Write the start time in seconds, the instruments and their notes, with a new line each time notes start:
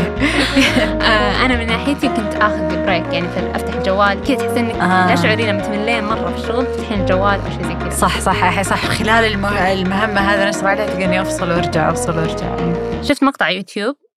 Already playing: upright bass D#2, trombone G#3
0.00 grand piano F#3 A#3 C#4 F4, high bongo, short guiro
0.16 upright bass A#1, high bongo, short guiro
0.33 grand piano F#3 A#3 C#4 F4, high bongo, high timbale, long guiro
0.50 trombone C#4, high bongo, high conga, high timbale
0.66 upright bass G#1, grand piano F#3 A#3 C#4 F4, trombone D#4, high bongo, low bongo, high conga, low timbale, short guiro
0.84 high bongo, high conga, short guiro
1.00 grand piano F#3 A#3 B3 D#4, high bongo, high conga, high timbale, long guiro
1.18 trombone B3, high conga
1.34 grand piano F#3 A#3 B3 D#4, high bongo, high conga, high timbale, low timbale, short guiro
1.52 upright bass D#2, high bongo, short guiro
1.68 grand piano F#3 A#3 B3 D#4, high bongo, high conga, low conga, high timbale, long guiro
1.85 high bongo, high conga, low conga, high timbale
2.02 upright bass D#2, grand piano F#3 A#3 B3 D#4, trombone F4, flute F5, high bongo, low bongo, high conga, low timbale, short guiro
2.19 trombone D#4, flute D#5, high bongo, high conga, high timbale, short guiro
2.36 grand piano F#3 A#3 C#4 F4, high bongo, high conga, high timbale, long guiro
2.53 grand piano F#3 A#3 C#4 F4, high bongo, high conga
2.70 high bongo, high conga, high timbale, low timbale, short guiro
2.87 upright bass A#1, grand piano F#3 A#3 C#4 F4, high bongo, high timbale, short guiro
3.05 trombone C#4, flute C#5, high bongo, high conga, long guiro
3.21 grand piano F#3 A#3 C#4 F4, trombone B3, flute B4, high conga, high timbale
3.38 upright bass D#2, grand piano F#3 A#3 C#4 F4, trombone A#3, flute A#4, high bongo, low bongo, high conga, high timbale, low timbale, short guiro
3.55 grand piano F#3 A#3 C#4 F4, high bongo, high conga, short guiro
3.72 trombone B3, flute B4, high bongo, high conga, high timbale, long guiro
3.89 high bongo, high conga, high timbale
4.06 grand piano G3 A#3 B3 C#4, high bongo, high conga, low timbale, short guiro
4.23 upright bass G2, trombone A#3, flute A#4, high bongo, high conga, short guiro
4.40 high bongo, high conga, high timbale, long guiro
4.48 grand piano G3 A#3 B3 C#4
4.57 high conga, high timbale
4.74 upright bass G#2, trombone F4, flute F5, high bongo, low bongo, high conga, low timbale, short guiro
4.91 grand piano G3 A#3 B3 C#4, high bongo, high conga, high timbale, short guiro
5.08 grand piano F#3 A#3 B3 D#4, trombone D#4, flute D#5, high bongo, high conga, high timbale, long guiro
5.25 grand piano F#3 A#3 B3 D#4, high bongo
5.42 high bongo, high conga, high timbale, low timbale, short guiro
5.59 upright bass D#2, grand piano F#3 A#3 B3 F#4, trombone C#4, flute C#5, high bongo, high timbale, short guiro
5.76 high bongo, high conga, long guiro
5.93 grand piano F#3 A#3 B3 D#4, high conga, high timbale
6.10 upright bass D#2, grand piano F#3 A#3 B3 D#4, trombone B3, flute B4, high bongo, low bongo, high conga, high timbale, low timbale, short guiro
6.27 grand piano F#3 A#3 B3 D#4, high bongo, high conga, short guiro
6.44 trombone A#3, flute A#4, high bongo, high conga, high timbale, long guiro
6.61 high bongo, high conga, high timbale
6.78 grand piano F#3 A#3 C#4 F4, high bongo, high conga, low timbale, short guiro
6.95 upright bass G#1, trombone C4, flute C5, high bongo, high conga, short guiro
7.12 high bongo, high conga, high timbale, long guiro
7.21 grand piano F#3 A#3 C4 D#4
7.29 high bongo, high conga, high timbale
7.46 upright bass C#2, grand piano G#5, low bongo, high conga, low timbale, short guiro
7.63 grand piano F#3 A#3 C4 D#4 F5, low bongo, high conga, high timbale, short guiro
7.80 grand piano G#3 A#3 D#4 F4, high bongo, high conga, high timbale, long guiro
7.97 grand piano G#3 A#3 D#4 F4, high bongo, high conga
8.14 high bongo, high conga, high timbale, low timbale, short guiro
8.31 upright bass G#1, grand piano G#3 A#3 D#4 G#4, high bongo, high timbale, short guiro
8.48 high bongo, high conga, long guiro
8.65 grand piano G#3 A#3 D#4 F4, high conga, high timbale
8.82 upright bass F1, grand piano G#3 A#3 D#4 F4, high bongo, low bongo, high conga, high timbale, low timbale, short guiro
9.00 grand piano G#3 A#3 D#4 F4, high bongo, high conga, short guiro
9.17 high bongo, high conga, high timbale, long guiro
9.33 high bongo, high conga, high timbale
9.51 grand piano G#3 C4 D#4 G4, high bongo, high conga, low timbale, short guiro
9.68 upright bass E1, high bongo, high conga, short guiro
9.85 high bongo, high conga, high timbale, long guiro
9.93 grand piano G#3 B3 D4 F#4
10.02 high conga, high timbale
10.19 upright bass D#2, trombone E4, flute E5, high bongo, low bongo, high conga, low timbale, short guiro
10.36 grand piano G#3 B3 D4 F#4, high bongo, high conga, high timbale, short guiro
10.53 grand piano F#3 A#3 C#4 F4, trombone D#4, flute D#5, high bongo, high conga, high timbale, long guiro
10.70 grand piano F#3 A#3 C#4 F4, trombone C#4, flute C#5, high bongo, high conga
10.88 high bongo, high conga, high timbale, low timbale, short guiro
11.04 upright bass A#1, grand piano F#3 A#3 C#4 F4, trombone D#4, flute D#5, high bongo, high timbale, short guiro
11.22 high bongo, high conga, long guiro
11.38 grand piano F#3 A#3 C#4 F4, trombone C#4, flute C#5, high conga, high timbale
11.56 upright bass F1, grand piano F#3 A#3 C#4 F4, trombone F4, flute F5, high bongo, low bongo, high conga, high timbale, low timbale, short guiro
11.72 grand piano F#3 A#3 C#4 F4, trombone D#4, flute D#5, high bongo, high conga, short guiro
11.90 trombone B3, flute B4, high bongo, high conga, high timbale, long guiro
12.07 trombone G#3, flute G#4, high bongo, high conga
12.24 grand piano F3 G#3 B3 D#4, high bongo, high conga, short guiro
12.41 upright bass A#1, trombone A#3, flute A#4, high bongo, high conga, short guiro
12.58 high bongo, high conga, low timbale, long guiro
12.66 grand piano F3 G#3 B3 D4
12.75 high conga, low timbale
12.92 upright bass D#2, high bongo, low bongo, high conga, low timbale, short guiro